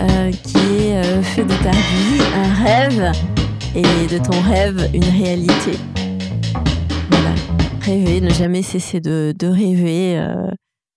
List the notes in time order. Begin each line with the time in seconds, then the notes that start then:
0.08 B1, kick, closed hi-hat
0.32 closed hi-hat
0.45 G#1
0.55 snare, closed hi-hat
0.78 B1, kick, closed hi-hat
1.03 snare, closed hi-hat
1.14 F#2
1.26 closed hi-hat
1.38 high tom
1.48 B1, snare
1.61 kick
1.72 B1, kick, crash
1.96 snare, closed hi-hat
2.08 B1
2.19 snare, closed hi-hat
2.43 B1, closed hi-hat
2.67 B2, closed hi-hat
2.90 closed hi-hat
3.02 D#2
3.13 closed hi-hat
3.26 G#2
3.36 kick, closed hi-hat
3.60 B1, closed hi-hat
3.84 B1, snare, closed hi-hat
4.08 closed hi-hat
4.19 B2
4.32 snare, closed hi-hat
4.44 D#2
4.55 closed hi-hat
4.78 C#2, closed hi-hat
5.01 F#1, kick, closed hi-hat
5.25 closed hi-hat
5.37 F#1
5.49 snare, closed hi-hat
5.72 F#1, closed hi-hat
5.95 F#2, closed hi-hat
6.20 closed hi-hat
6.31 A1
6.43 closed hi-hat
6.55 D#2
6.65 E1, kick, closed hi-hat
6.89 E1, snare, closed hi-hat
7.12 E1, snare, closed hi-hat
7.36 kick, closed hi-hat
7.49 E2
7.59 kick, closed hi-hat
7.71 G#1
7.83 closed hi-hat
8.06 E1, kick, closed hi-hat
8.29 B1, kick, closed hi-hat